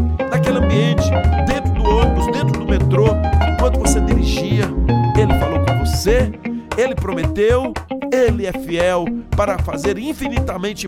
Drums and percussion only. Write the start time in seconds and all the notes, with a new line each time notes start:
0.20 cajon slap
0.34 cajon slap
0.46 cajon slap
0.87 cajon slap
0.98 cajon bass
1.24 cajon bass
1.50 cajon slap
1.91 cajon slap
2.02 cajon bass
2.28 cajon slap
2.43 cajon slap
2.54 cajon slap
2.80 cajon bass
2.96 cajon slap
3.07 cajon bass
3.33 cajon bass
3.59 cajon slap
4.00 cajon slap
4.11 cajon bass
4.37 cajon slap
4.51 cajon slap
4.63 cajon slap
5.04 cajon slap
5.15 cajon bass
5.41 cajon bass
5.56 cajon slap
5.68 cajon slap
5.93 cajon bass
6.20 cajon bass
6.45 cajon slap
6.60 cajon slap
6.72 cajon slap
6.98 cajon bass
7.12 cajon slap
7.24 cajon bass
7.39 cajon slap
7.50 cajon bass
7.65 cajon slap
7.76 cajon slap
8.02 cajon slap
8.17 cajon slap
8.28 cajon bass
8.54 cajon slap
8.69 cajon slap
8.80 cajon slap
8.95 cajon slap
9.06 cajon slap
9.21 cajon slap
9.32 cajon bass
9.59 cajon bass
9.73 cajon slap
9.85 cajon slap
9.99 cajon slap
10.10 cajon slap
10.25 cajon slap
10.37 cajon bass